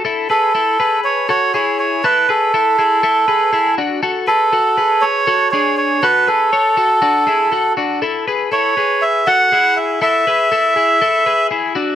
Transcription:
<<
  \new Staff \with { instrumentName = "Melodica" } { \time 4/4 \key a \major \tempo 4 = 120 r8 a'4. cis''8 cis''8 cis''8 cis''8 | b'8 a'2. r8 | r8 a'4. cis''4 cis''8 cis''8 | b'8 a'2. r8 |
r4 cis''4 e''8 fis''4 e''8 | e''2. r4 | }
  \new Staff \with { instrumentName = "Clean electric guitar" } { \time 4/4 \key a \major <e' a'>8 <gis' b'>8 <e' a'>8 <gis' b'>4 <fis' a'>8 <e' gis'>4 | <e' a'>8 <gis' b'>8 <e' a'>8 <e' gis'>8 <e' a'>8 <gis' b'>8 <e' gis'>8 <d' fis'>8 | <fis' a'>8 <gis' b'>8 <fis' a'>8 <gis' b'>4 <fis' a'>8 <d' gis'>4 | <fis' a'>8 <gis' b'>8 <a' cis''>8 <fis' a'>8 <d' fis'>8 <e' gis'>8 <fis' a'>8 <d' fis'>8 |
<e' a'>8 <gis' b'>8 <e' a'>8 <gis' b'>4 <fis' a'>8 <e' gis'>4 | <e' a'>8 <gis' b'>8 <e' a'>8 <e' gis'>8 <e' a'>8 <gis' b'>8 <e' gis'>8 <d' fis'>8 | }
>>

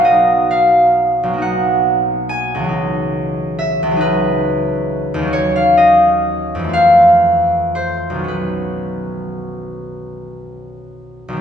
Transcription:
<<
  \new Staff \with { instrumentName = "Harp" } { \time 6/8 \key cis \mixolydian \tempo 4. = 43 <dis'' eis''>8 eis''4 fis''4 gis''8~ | gis''4 e''8 b'4. | cis''16 eis''16 dis''4 f''4 c''8 | b'2. | }
  \new Staff \with { instrumentName = "Harp" } { \clef bass \time 6/8 \key cis \mixolydian <b,, fis ais b dis'>4. <b,, fis ais dis'>4. | <cis, e fis dis'>4. <cis, e fis dis'>4. | <dis, dis fis cis'>4. <f, e a c'>4. | <b,, dis fis cis'>2. | }
>>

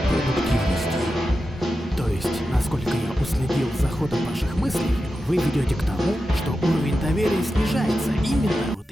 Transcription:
<<
  \new Staff \with { instrumentName = "Lead electric guitar" } { \time 4/4 \key e \minor \tempo 4 = 192 <d' d''>4. <e' e''>4. r4 | r1 | r1 | r1 |
r1 | r1 | r1 | }
  \new Staff \with { instrumentName = "Overdriven electric guitar" } { \clef bass \time 4/4 \key e \minor <c g c'>4. <c g c'>8 <e, b, e>4. <e, b, e>8 | r1 | r1 | r1 |
r1 | <e, b, e>8 <e, b,>8 <e, b,>8 <e, b,>8 <e, b,>8 <e, b,>8 <e, b, e>8 <e, b,>8 | <d a d'>8 <d a>8 <d a>8 <d a>8 <d a>8 <d a>8 <d a d'>8 <d a>8 | }
  \new Staff \with { instrumentName = "Picked electric bass" } { \clef bass \time 4/4 \key e \minor c,8 c,8 c,8 dis,8 e,,8 e,,8 e,,8 e,,8 | e,,8 e,,8 e,,4 b,,8 e,,8 e,,8 e,,8 | d,8 d,8 d,4 a,,8 d,8 d,8 b,,8 | a,,8 a,,8 a,,4 e,,8 a,,8 a,,8 c,8 |
c,8 c,8 c,4 g,,8 c,8 c,8 c,8 | e,,8 e,,8 e,,4 b,,8 e,,8 e,,8 e,,8 | d,8 d,8 d,4 a,,8 d,8 d,8 b,,8 | }
  \new DrumStaff \with { instrumentName = "Drums" } \drummode { \time 4/4 <cymc bd>8 cymc8 <cymc sn>8 <cymc bd>8 <cymc bd>8 cymc8 sn8 sn8 | <hho bd>4 <hho sn>4 <hho bd>8 bd8 <hho sn>4 | <hho bd>4 <hho sn>4 <hho bd>8 bd8 <hho sn>4 | <hho bd>4 <hho sn>4 <hho bd>8 bd8 <hho sn>8 bd8 |
hho4 <hho sn>4 <hho bd>8 bd8 <hho sn>4 | <hho bd>4 <hho sn>4 <hho bd>8 bd8 <hho sn>4 | <hho bd>4 <hho sn>4 <hho bd>8 bd8 <hho sn>4 | }
>>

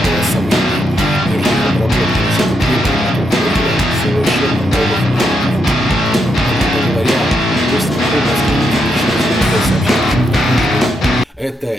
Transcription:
<<
  \new Staff \with { instrumentName = "Distorted electric guitar" } { \clef bass \time 4/4 \key b \minor \tempo 4 = 128 <e, b, e>8 <b,, fis,>8 <b,, fis, b,>8 <b,, fis,>8 <g, d g>8 <b,, fis,>8 <cis, gis, cis>8 <b,, fis,>8 | <b,, fis, b,>8 <a, e a>8 <b,, fis,>8 <b,, fis, b,>8 <cis, gis, cis>8 <b,, fis,>8 <b,, fis, b,>8 <a, e a>8 | <e, b, e>8 <b,, fis,>8 <b,, fis, b,>8 <b,, fis,>8 <g, d g>8 <b,, fis,>8 <cis, gis, cis>8 <b,, fis,>8 | <b,, fis, b,>8 <a, e a>8 <b,, fis,>8 <b,, fis, b,>8 <cis, gis, cis>8 <b,, fis,>8 <b,, fis, b,>8 <a, e a>8 |
<e, b, e>8 <b,, fis,>8 <b,, fis, b,>8 <cis, gis, cis>4 <d, a, d>8 <b,, fis, b,>8 <a, e a>8 | <b,, fis, b,>8 <b,, fis,>8 <d, a, d>8 <b,, fis,>8 <b,, fis, b,>8 <cis, gis, cis>8 r8 <b,, fis, b,>8 | }
  \new Staff \with { instrumentName = "Distorted electric guitar" } { \clef bass \time 4/4 \key b \minor <e, b, e>8 <b,, fis,>8 <b,, fis, b,>8 <b,, fis,>8 <g, d g>8 <b,, fis,>8 <cis, gis, cis>8 <b,, fis,>8 | <b,, fis, b,>8 <a, e a>8 <b,, fis,>8 <b,, fis, b,>8 <cis, gis, cis>8 <b,, fis,>8 <b,, fis, b,>8 <a, e a>8 | <e, b, e>8 <b,, fis,>8 <b,, fis, b,>8 <b,, fis,>8 <g, d g>8 <b,, fis,>8 <cis, gis, cis>8 <b,, fis,>8 | <b,, fis, b,>8 <a, e a>8 <b,, fis,>8 <b,, fis, b,>8 <cis, gis, cis>8 <b,, fis,>8 <b,, fis, b,>8 <a, e a>8 |
<e, b, e>8 <b,, fis,>8 <b,, fis, b,>8 <cis, gis, cis>4 <d, a, d>8 <b,, fis, b,>8 <a, e a>8 | r1 | }
  \new Staff \with { instrumentName = "Distorted electric guitar" } { \clef bass \time 4/4 \key b \minor r1 | r1 | r1 | r1 |
r1 | <b,, fis, b,>8 <b,, fis,>8 <d, a, d>8 <b,, fis,>8 <b,, fis, b,>8 <cis, gis, cis>8 r8 <b,, fis, b,>8 | }
  \new Staff \with { instrumentName = "Picked electric bass" } { \clef bass \time 4/4 \key b \minor e,,8 b,,,8 b,,,8 b,,,8 g,,8 b,,,8 cis,,8 b,,,8 | b,,,8 a,,8 b,,,8 b,,,8 cis,,8 b,,,8 b,,,8 a,,8 | e,,8 b,,,8 b,,,8 b,,,8 g,,8 b,,,8 cis,,8 b,,,8 | b,,,8 a,,8 b,,,8 b,,,8 cis,,8 b,,,8 b,,,8 a,,8 |
e,,8 b,,,8 b,,,8 cis,,4 d,,8 b,,,8 a,,8 | b,,,8 b,,,8 d,,8 b,,,8 b,,,8 cis,,8 r8 b,,,8 | }
  \new DrumStaff \with { instrumentName = "Drums" } \drummode { \time 4/4 <bd rb>4 <rb sn>4 <bd rb>4 <rb sn>4 | <bd rb>8 bd8 <rb sn>8 bd8 <bd rb>4 <rb sn>8 bd8 | <bd rb>4 <rb sn>4 <bd rb>4 <rb sn>4 | <bd rb>8 bd8 <rb sn>8 bd8 <bd rb>4 <rb sn>8 bd8 |
sn16 sn8 sn16 sn8 sn16 sn16 bd16 sn16 sn8 sn16 sn16 sn16 sn16 | <cymc bd>8 bd8 <cymc sn>8 bd8 <cymc bd>8 bd8 <cymc sn>8 bd8 | }
>>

